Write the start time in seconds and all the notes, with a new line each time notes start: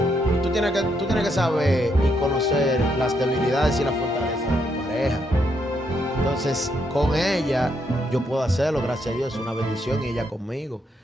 Already playing: C3 A3 C4 F4 G4 A4 C5 F5 G5
0.25 F1 F2 F3 F4 A4 F5, taiko
0.82 F1 F2 F3 A4
1.09 F1 F2 F3 C4 A4 C5, taiko high
1.38 taiko low-mid
1.66 F1 F2 F3 A4, taiko low
1.95 D#2 A#2 G3 A#3 D#4 G4 A#4 D#5 G5, taiko
2.51 D#2 G3 A#4
2.79 D#2 G3 G4 A#4 G5, taiko
3.35 D#2 G3 A#4
3.63 D#2 G3 F4 A#4 F5, taiko
4.19 D#2 G3 A#4
4.47 D#2 G3 D#4 A#4 D#5, taiko
5.04 D#2 G3 A#4
5.31 F1 F2 C3 A3 C4 F4 A4 C5 A5, taiko
5.88 F1 F2 A3 G4 A4 G5
6.16 F1 F2 A3 F4 A4 F5, taiko
6.73 F1 F2 A3 A4
7.02 E1 E2 B2 G#3 B3 D4 E4 B4 D5 E5 G#5, taiko
7.60 E1 E2 G#3 B4
7.89 E1 E2 G#3 B4, taiko high
8.19 taiko high
8.47 E1 E2 G#3 B4, taiko low
8.75 A1 A2 E3 A3 C4 E4 A4 E5 C6, taiko
9.04 A1 A2 A3 E4 A4 E5
9.32 A1 A2 A3 E4 C5 D6
9.60 A1 A2 A3 E4 A4 E5 C6
9.88 A1 A2 A3 E4 A4 E5
10.04 taiko
10.16 A1 A2 A3 E4 C5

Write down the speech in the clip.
tú tienes, que, tú tienes que saber y conocer las debilidades y las fortalezas de tu pareja. Entonces, con ella yo puedo hacerlo, gracias a Dios, es una bendición y ella conmigo.